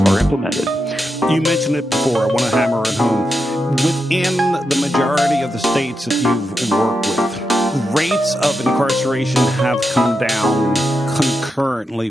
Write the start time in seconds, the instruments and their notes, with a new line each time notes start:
Already playing: detuned saw bass G2, ambient pad A#3 D4 F4 A4, synth stab A#3 D4 F4 G4
0.06 snare, open hi-hat
0.20 detuned saw bass G1, closed hi-hat
0.29 ambient pad C3 D4 G4 A#4
0.52 open hi-hat
0.67 synth pluck D#5
0.99 open hi-hat
1.22 synth stab A#3 C4 D#4 G4
1.45 synth pluck C5, open hi-hat
1.92 ambient pad C#3 E4 G#4 B4, synth stab B3 C#4 E4 G#4, open hi-hat
2.15 synth pluck C#5
2.30 synth pluck C#5
2.38 open hi-hat
2.53 synth stab B3 C#4 E4 G#4, synth pluck E5
2.62 synth pluck E5
2.85 open hi-hat
2.99 synth stab B3 C#4 E4 G#4
3.31 open hi-hat
3.78 open hi-hat
4.01 ambient pad F3 G4 C5
4.24 open hi-hat
4.39 synth pluck G#5
4.71 open hi-hat
4.94 synth stab C4 D#4 F4 G#4
5.17 synth pluck F5, open hi-hat
5.64 ambient pad G3 F4 A4 A#4 D5, synth stab A#3 D4 F4 G4, open hi-hat
6.10 synth pluck D4, open hi-hat
6.25 synth stab A#3 D4 F4 G4, synth pluck D4
6.57 open hi-hat
6.71 synth stab A#3 D4 F4 G4
7.03 open hi-hat
7.18 synth stab A#3 D4 F4 G4
7.50 synth stab A#3 D4 F4 G4, open hi-hat
7.73 ambient pad C3 D#4 G4
7.96 open hi-hat
8.11 synth pluck D#5
8.43 open hi-hat
8.66 synth stab A#3 C4 D#4 G4
8.90 synth pluck C5, open hi-hat
9.36 ambient pad C#3 E4 G#4 B4 D#5, synth stab B3 C#4 E4 G#4, open hi-hat
9.59 synth pluck C#5
9.74 synth pluck C#5
9.82 open hi-hat
9.97 synth stab B3 C#4 E4 G#4, synth pluck E5
10.06 synth pluck E5
10.29 open hi-hat
10.43 synth stab B3 C#4 E4 G#4
10.76 open hi-hat
11.22 open hi-hat